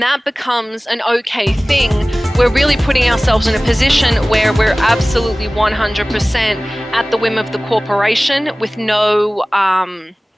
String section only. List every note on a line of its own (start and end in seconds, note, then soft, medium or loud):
1.47 2.34 A3 medium
1.47 2.34 F4 medium
1.47 3.22 G4 medium
2.35 3.22 C3 medium
2.35 4.97 C4 medium
2.35 3.22 D4 medium
2.35 4.97 E4 medium
3.23 4.11 D3 medium
3.23 4.98 A3 medium
3.23 4.11 F4 medium
5.00 9.13 C3 medium
5.00 9.13 C4 medium
5.00 9.13 D4 medium
5.00 9.13 E4 medium
5.00 9.13 G4 medium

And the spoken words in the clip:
that becomes an okay thing, we're really putting ourselves in a position where we're absolutely 100% at the whim of the corporation with no. Um,